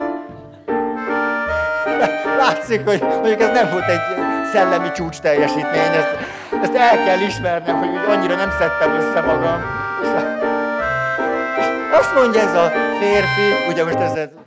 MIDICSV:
0, 0, Header, 1, 4, 480
1, 0, Start_track
1, 0, Key_signature, -2, "minor"
1, 0, Tempo, 389105
1, 352, Time_signature, 3, 2, 24, 8
1, 17468, End_track
2, 0, Start_track
2, 0, Title_t, "Accordion"
2, 0, Program_c, 0, 21
2, 1171, Note_on_c, 0, 69, 41
2, 1183, Note_on_c, 0, 72, 61
2, 1316, Note_off_c, 0, 69, 0
2, 1334, Note_on_c, 0, 70, 62
2, 1336, Note_on_c, 0, 74, 89
2, 1338, Note_off_c, 0, 72, 0
2, 1776, Note_off_c, 0, 70, 0
2, 1819, Note_on_c, 0, 75, 88
2, 1825, Note_off_c, 0, 74, 0
2, 1826, Note_on_c, 0, 70, 83
2, 2262, Note_off_c, 0, 70, 0
2, 2279, Note_off_c, 0, 75, 0
2, 2290, Note_on_c, 0, 79, 106
2, 2298, Note_on_c, 0, 75, 71
2, 2363, Note_on_c, 0, 78, 85
2, 2375, Note_off_c, 0, 75, 0
2, 2380, Note_off_c, 0, 79, 0
2, 2459, Note_off_c, 0, 78, 0
2, 2468, Note_on_c, 0, 79, 94
2, 2473, Note_on_c, 0, 75, 67
2, 2747, Note_off_c, 0, 75, 0
2, 2774, Note_off_c, 0, 79, 0
2, 2775, Note_on_c, 0, 74, 85
2, 2783, Note_on_c, 0, 70, 75
2, 3008, Note_off_c, 0, 74, 0
2, 3012, Note_off_c, 0, 70, 0
2, 3033, Note_on_c, 0, 75, 68
2, 3045, Note_on_c, 0, 72, 50
2, 3232, Note_off_c, 0, 75, 0
2, 3239, Note_off_c, 0, 72, 0
2, 4058, Note_on_c, 0, 75, 68
2, 4060, Note_on_c, 0, 72, 60
2, 4124, Note_off_c, 0, 75, 0
2, 4126, Note_off_c, 0, 72, 0
2, 4206, Note_on_c, 0, 75, 71
2, 4207, Note_on_c, 0, 78, 98
2, 4645, Note_off_c, 0, 75, 0
2, 4686, Note_on_c, 0, 79, 92
2, 4692, Note_on_c, 0, 76, 80
2, 4693, Note_off_c, 0, 78, 0
2, 5128, Note_off_c, 0, 76, 0
2, 5172, Note_off_c, 0, 79, 0
2, 5174, Note_on_c, 0, 76, 74
2, 5186, Note_on_c, 0, 81, 81
2, 5611, Note_off_c, 0, 76, 0
2, 5618, Note_off_c, 0, 81, 0
2, 5653, Note_on_c, 0, 73, 69
2, 5653, Note_on_c, 0, 76, 94
2, 5885, Note_off_c, 0, 73, 0
2, 5907, Note_on_c, 0, 78, 65
2, 5909, Note_off_c, 0, 76, 0
2, 5910, Note_on_c, 0, 74, 50
2, 6109, Note_off_c, 0, 78, 0
2, 6111, Note_off_c, 0, 74, 0
2, 6923, Note_on_c, 0, 78, 75
2, 6937, Note_on_c, 0, 74, 53
2, 7079, Note_off_c, 0, 74, 0
2, 7088, Note_off_c, 0, 78, 0
2, 7108, Note_on_c, 0, 79, 102
2, 7110, Note_on_c, 0, 74, 78
2, 7541, Note_off_c, 0, 79, 0
2, 7542, Note_off_c, 0, 74, 0
2, 8349, Note_on_c, 0, 81, 84
2, 8358, Note_on_c, 0, 78, 58
2, 8503, Note_on_c, 0, 82, 110
2, 8505, Note_off_c, 0, 78, 0
2, 8516, Note_off_c, 0, 81, 0
2, 8520, Note_on_c, 0, 79, 84
2, 8951, Note_off_c, 0, 82, 0
2, 8960, Note_off_c, 0, 79, 0
2, 9794, Note_on_c, 0, 74, 70
2, 9807, Note_on_c, 0, 71, 55
2, 9945, Note_off_c, 0, 71, 0
2, 9952, Note_on_c, 0, 76, 91
2, 9954, Note_off_c, 0, 74, 0
2, 9967, Note_on_c, 0, 73, 67
2, 10186, Note_off_c, 0, 76, 0
2, 10194, Note_off_c, 0, 73, 0
2, 10215, Note_on_c, 0, 74, 75
2, 10240, Note_on_c, 0, 70, 64
2, 11621, Note_off_c, 0, 70, 0
2, 11643, Note_on_c, 0, 72, 63
2, 11676, Note_on_c, 0, 69, 54
2, 11701, Note_off_c, 0, 74, 0
2, 11845, Note_on_c, 0, 70, 73
2, 11874, Note_off_c, 0, 69, 0
2, 11880, Note_off_c, 0, 72, 0
2, 11880, Note_on_c, 0, 67, 71
2, 12328, Note_off_c, 0, 67, 0
2, 12345, Note_on_c, 0, 74, 85
2, 12359, Note_off_c, 0, 70, 0
2, 12377, Note_on_c, 0, 70, 62
2, 12594, Note_on_c, 0, 75, 79
2, 12610, Note_off_c, 0, 70, 0
2, 12619, Note_off_c, 0, 74, 0
2, 12636, Note_on_c, 0, 72, 61
2, 12749, Note_off_c, 0, 75, 0
2, 12763, Note_off_c, 0, 72, 0
2, 12768, Note_on_c, 0, 75, 60
2, 12817, Note_on_c, 0, 74, 86
2, 12844, Note_off_c, 0, 75, 0
2, 12854, Note_on_c, 0, 70, 77
2, 13294, Note_off_c, 0, 70, 0
2, 13295, Note_on_c, 0, 76, 95
2, 13324, Note_off_c, 0, 74, 0
2, 13332, Note_on_c, 0, 72, 63
2, 13750, Note_off_c, 0, 76, 0
2, 13768, Note_on_c, 0, 76, 88
2, 13770, Note_off_c, 0, 72, 0
2, 13810, Note_on_c, 0, 72, 65
2, 13876, Note_off_c, 0, 76, 0
2, 13887, Note_off_c, 0, 72, 0
2, 13897, Note_on_c, 0, 74, 70
2, 13951, Note_on_c, 0, 76, 86
2, 13981, Note_off_c, 0, 74, 0
2, 13984, Note_on_c, 0, 72, 68
2, 14246, Note_on_c, 0, 79, 105
2, 14255, Note_off_c, 0, 72, 0
2, 14264, Note_off_c, 0, 76, 0
2, 14282, Note_on_c, 0, 76, 83
2, 14489, Note_on_c, 0, 72, 73
2, 14514, Note_off_c, 0, 76, 0
2, 14521, Note_off_c, 0, 79, 0
2, 14525, Note_on_c, 0, 69, 59
2, 14698, Note_on_c, 0, 70, 91
2, 14732, Note_off_c, 0, 69, 0
2, 14736, Note_off_c, 0, 72, 0
2, 14740, Note_on_c, 0, 67, 68
2, 15165, Note_off_c, 0, 70, 0
2, 15187, Note_off_c, 0, 67, 0
2, 15202, Note_on_c, 0, 74, 77
2, 15235, Note_on_c, 0, 70, 65
2, 15462, Note_on_c, 0, 75, 75
2, 15468, Note_off_c, 0, 70, 0
2, 15476, Note_off_c, 0, 74, 0
2, 15500, Note_on_c, 0, 72, 72
2, 15690, Note_on_c, 0, 79, 106
2, 15698, Note_off_c, 0, 72, 0
2, 15701, Note_off_c, 0, 75, 0
2, 15711, Note_on_c, 0, 74, 83
2, 15942, Note_on_c, 0, 82, 87
2, 15945, Note_off_c, 0, 74, 0
2, 15945, Note_off_c, 0, 79, 0
2, 15963, Note_on_c, 0, 79, 66
2, 16169, Note_off_c, 0, 79, 0
2, 16177, Note_on_c, 0, 84, 114
2, 16180, Note_off_c, 0, 82, 0
2, 16197, Note_on_c, 0, 79, 77
2, 16868, Note_off_c, 0, 84, 0
2, 16878, Note_off_c, 0, 79, 0
2, 17468, End_track
3, 0, Start_track
3, 0, Title_t, "Upright piano"
3, 0, Program_c, 1, 0
3, 0, Note_on_c, 1, 62, 60
3, 0, Note_on_c, 1, 64, 57
3, 0, Note_on_c, 1, 65, 61
3, 0, Note_on_c, 1, 69, 61
3, 124, Note_off_c, 1, 62, 0
3, 127, Note_off_c, 1, 64, 0
3, 127, Note_off_c, 1, 65, 0
3, 128, Note_off_c, 1, 69, 0
3, 835, Note_on_c, 1, 58, 72
3, 835, Note_on_c, 1, 62, 61
3, 843, Note_on_c, 1, 67, 60
3, 845, Note_on_c, 1, 69, 77
3, 1096, Note_off_c, 1, 58, 0
3, 1096, Note_off_c, 1, 62, 0
3, 1100, Note_off_c, 1, 67, 0
3, 1101, Note_off_c, 1, 69, 0
3, 1314, Note_on_c, 1, 58, 58
3, 1318, Note_on_c, 1, 62, 53
3, 1321, Note_on_c, 1, 67, 57
3, 1323, Note_on_c, 1, 69, 57
3, 1576, Note_off_c, 1, 58, 0
3, 1578, Note_off_c, 1, 62, 0
3, 1579, Note_off_c, 1, 67, 0
3, 1580, Note_off_c, 1, 69, 0
3, 2286, Note_on_c, 1, 62, 60
3, 2286, Note_on_c, 1, 63, 57
3, 2289, Note_on_c, 1, 67, 51
3, 2297, Note_on_c, 1, 70, 61
3, 2541, Note_off_c, 1, 62, 0
3, 2541, Note_off_c, 1, 63, 0
3, 2543, Note_off_c, 1, 67, 0
3, 2547, Note_off_c, 1, 70, 0
3, 2758, Note_on_c, 1, 62, 66
3, 2770, Note_on_c, 1, 63, 52
3, 2770, Note_on_c, 1, 67, 58
3, 2772, Note_on_c, 1, 70, 67
3, 3017, Note_off_c, 1, 62, 0
3, 3023, Note_off_c, 1, 63, 0
3, 3023, Note_off_c, 1, 67, 0
3, 3024, Note_off_c, 1, 70, 0
3, 3710, Note_on_c, 1, 60, 72
3, 3721, Note_on_c, 1, 63, 71
3, 3722, Note_on_c, 1, 67, 68
3, 3724, Note_on_c, 1, 70, 89
3, 3969, Note_off_c, 1, 60, 0
3, 3974, Note_off_c, 1, 63, 0
3, 3975, Note_off_c, 1, 67, 0
3, 3976, Note_off_c, 1, 70, 0
3, 4183, Note_on_c, 1, 60, 68
3, 4187, Note_on_c, 1, 63, 52
3, 4194, Note_on_c, 1, 67, 63
3, 4196, Note_on_c, 1, 70, 65
3, 4444, Note_off_c, 1, 60, 0
3, 4446, Note_off_c, 1, 63, 0
3, 4450, Note_off_c, 1, 67, 0
3, 4450, Note_off_c, 1, 70, 0
3, 5144, Note_on_c, 1, 61, 59
3, 5149, Note_on_c, 1, 64, 61
3, 5149, Note_on_c, 1, 67, 53
3, 5153, Note_on_c, 1, 69, 66
3, 5404, Note_off_c, 1, 61, 0
3, 5407, Note_off_c, 1, 64, 0
3, 5407, Note_off_c, 1, 67, 0
3, 5409, Note_off_c, 1, 69, 0
3, 5631, Note_on_c, 1, 61, 55
3, 5637, Note_on_c, 1, 64, 52
3, 5639, Note_on_c, 1, 67, 43
3, 5645, Note_on_c, 1, 69, 55
3, 5891, Note_off_c, 1, 61, 0
3, 5894, Note_off_c, 1, 64, 0
3, 5895, Note_off_c, 1, 67, 0
3, 5898, Note_off_c, 1, 69, 0
3, 6605, Note_on_c, 1, 60, 74
3, 6609, Note_on_c, 1, 62, 68
3, 6613, Note_on_c, 1, 67, 60
3, 6619, Note_on_c, 1, 69, 80
3, 6861, Note_off_c, 1, 60, 0
3, 6863, Note_off_c, 1, 62, 0
3, 6865, Note_off_c, 1, 67, 0
3, 6868, Note_off_c, 1, 69, 0
3, 7082, Note_on_c, 1, 60, 58
3, 7091, Note_on_c, 1, 62, 62
3, 7094, Note_on_c, 1, 67, 54
3, 7096, Note_on_c, 1, 69, 60
3, 7339, Note_off_c, 1, 60, 0
3, 7344, Note_off_c, 1, 62, 0
3, 7345, Note_off_c, 1, 67, 0
3, 7346, Note_off_c, 1, 69, 0
3, 8037, Note_on_c, 1, 62, 60
3, 8038, Note_on_c, 1, 58, 63
3, 8042, Note_on_c, 1, 67, 69
3, 8047, Note_on_c, 1, 70, 70
3, 8292, Note_off_c, 1, 58, 0
3, 8292, Note_off_c, 1, 62, 0
3, 8295, Note_off_c, 1, 67, 0
3, 8297, Note_off_c, 1, 70, 0
3, 8510, Note_on_c, 1, 62, 60
3, 8512, Note_on_c, 1, 58, 58
3, 8516, Note_on_c, 1, 67, 64
3, 8522, Note_on_c, 1, 70, 64
3, 8768, Note_off_c, 1, 58, 0
3, 8768, Note_off_c, 1, 62, 0
3, 8770, Note_off_c, 1, 67, 0
3, 8773, Note_off_c, 1, 70, 0
3, 9465, Note_on_c, 1, 61, 68
3, 9466, Note_on_c, 1, 64, 69
3, 9473, Note_on_c, 1, 67, 70
3, 9481, Note_on_c, 1, 69, 77
3, 9722, Note_off_c, 1, 61, 0
3, 9722, Note_off_c, 1, 64, 0
3, 9726, Note_off_c, 1, 67, 0
3, 9730, Note_off_c, 1, 69, 0
3, 9950, Note_on_c, 1, 61, 69
3, 9950, Note_on_c, 1, 64, 51
3, 9952, Note_on_c, 1, 67, 54
3, 9957, Note_on_c, 1, 69, 60
3, 10203, Note_off_c, 1, 61, 0
3, 10203, Note_off_c, 1, 64, 0
3, 10204, Note_off_c, 1, 67, 0
3, 10207, Note_off_c, 1, 69, 0
3, 10907, Note_on_c, 1, 62, 63
3, 10911, Note_on_c, 1, 58, 72
3, 10915, Note_on_c, 1, 67, 62
3, 10919, Note_on_c, 1, 70, 80
3, 11165, Note_off_c, 1, 62, 0
3, 11167, Note_off_c, 1, 58, 0
3, 11169, Note_off_c, 1, 67, 0
3, 11171, Note_off_c, 1, 70, 0
3, 11390, Note_on_c, 1, 60, 69
3, 11394, Note_on_c, 1, 62, 57
3, 11396, Note_on_c, 1, 66, 64
3, 11401, Note_on_c, 1, 69, 74
3, 11650, Note_off_c, 1, 60, 0
3, 11652, Note_off_c, 1, 62, 0
3, 11653, Note_off_c, 1, 66, 0
3, 11656, Note_off_c, 1, 69, 0
3, 12365, Note_on_c, 1, 58, 66
3, 12366, Note_on_c, 1, 62, 58
3, 12373, Note_on_c, 1, 67, 56
3, 12377, Note_on_c, 1, 69, 59
3, 12621, Note_off_c, 1, 58, 0
3, 12621, Note_off_c, 1, 62, 0
3, 12625, Note_off_c, 1, 67, 0
3, 12627, Note_off_c, 1, 69, 0
3, 12846, Note_on_c, 1, 62, 57
3, 12848, Note_on_c, 1, 58, 62
3, 12851, Note_on_c, 1, 67, 59
3, 12851, Note_on_c, 1, 69, 67
3, 13101, Note_off_c, 1, 62, 0
3, 13102, Note_off_c, 1, 58, 0
3, 13103, Note_off_c, 1, 67, 0
3, 13103, Note_off_c, 1, 69, 0
3, 13790, Note_on_c, 1, 64, 55
3, 13791, Note_on_c, 1, 60, 62
3, 13795, Note_on_c, 1, 67, 56
3, 13801, Note_on_c, 1, 70, 66
3, 14047, Note_off_c, 1, 64, 0
3, 14048, Note_off_c, 1, 60, 0
3, 14050, Note_off_c, 1, 67, 0
3, 14053, Note_off_c, 1, 70, 0
3, 14271, Note_on_c, 1, 60, 54
3, 14276, Note_on_c, 1, 64, 59
3, 14277, Note_on_c, 1, 67, 66
3, 14280, Note_on_c, 1, 70, 58
3, 14525, Note_off_c, 1, 60, 0
3, 14528, Note_off_c, 1, 64, 0
3, 14528, Note_off_c, 1, 67, 0
3, 14530, Note_off_c, 1, 70, 0
3, 15221, Note_on_c, 1, 58, 64
3, 15229, Note_on_c, 1, 62, 55
3, 15232, Note_on_c, 1, 69, 67
3, 15234, Note_on_c, 1, 67, 58
3, 15478, Note_off_c, 1, 58, 0
3, 15482, Note_off_c, 1, 62, 0
3, 15484, Note_off_c, 1, 69, 0
3, 15485, Note_off_c, 1, 67, 0
3, 15709, Note_on_c, 1, 58, 61
3, 15715, Note_on_c, 1, 62, 50
3, 15719, Note_on_c, 1, 69, 67
3, 15720, Note_on_c, 1, 67, 60
3, 15962, Note_off_c, 1, 58, 0
3, 15965, Note_off_c, 1, 62, 0
3, 15967, Note_off_c, 1, 67, 0
3, 15967, Note_off_c, 1, 69, 0
3, 16667, Note_on_c, 1, 60, 62
3, 16668, Note_on_c, 1, 63, 55
3, 16670, Note_on_c, 1, 67, 57
3, 16673, Note_on_c, 1, 72, 66
3, 16922, Note_off_c, 1, 60, 0
3, 16923, Note_off_c, 1, 63, 0
3, 16924, Note_off_c, 1, 67, 0
3, 16925, Note_off_c, 1, 72, 0
3, 17152, Note_on_c, 1, 63, 66
3, 17154, Note_on_c, 1, 60, 63
3, 17160, Note_on_c, 1, 67, 61
3, 17168, Note_on_c, 1, 72, 63
3, 17408, Note_off_c, 1, 63, 0
3, 17409, Note_off_c, 1, 60, 0
3, 17412, Note_off_c, 1, 67, 0
3, 17416, Note_off_c, 1, 72, 0
3, 17468, End_track
4, 0, Start_track
4, 0, Title_t, "Upright bass"
4, 0, Program_c, 2, 32
4, 358, Note_on_c, 2, 31, 81
4, 526, Note_off_c, 2, 31, 0
4, 1802, Note_on_c, 2, 39, 84
4, 1969, Note_off_c, 2, 39, 0
4, 3244, Note_on_c, 2, 36, 75
4, 3408, Note_off_c, 2, 36, 0
4, 4676, Note_on_c, 2, 33, 92
4, 4841, Note_off_c, 2, 33, 0
4, 6124, Note_on_c, 2, 38, 68
4, 6290, Note_off_c, 2, 38, 0
4, 7568, Note_on_c, 2, 31, 74
4, 7732, Note_off_c, 2, 31, 0
4, 8991, Note_on_c, 2, 33, 95
4, 9156, Note_off_c, 2, 33, 0
4, 10431, Note_on_c, 2, 38, 82
4, 10596, Note_off_c, 2, 38, 0
4, 11403, Note_on_c, 2, 36, 77
4, 11631, Note_off_c, 2, 36, 0
4, 11657, Note_on_c, 2, 33, 63
4, 11883, Note_on_c, 2, 31, 85
4, 11902, Note_off_c, 2, 33, 0
4, 12049, Note_off_c, 2, 31, 0
4, 13319, Note_on_c, 2, 36, 76
4, 13485, Note_off_c, 2, 36, 0
4, 14748, Note_on_c, 2, 31, 97
4, 14914, Note_off_c, 2, 31, 0
4, 16177, Note_on_c, 2, 36, 91
4, 16345, Note_off_c, 2, 36, 0
4, 17151, Note_on_c, 2, 33, 83
4, 17382, Note_off_c, 2, 33, 0
4, 17394, Note_on_c, 2, 31, 62
4, 17468, Note_off_c, 2, 31, 0
4, 17468, End_track
0, 0, End_of_file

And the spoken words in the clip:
Látszik, hogy mondjuk ez nem volt egy szellemi csúcs teljesítmény, ezt Ezt el kell ismernem, hogy úgy annyira nem szedtem össze magam. És, a, és azt mondja ez a férfi, ugye most ez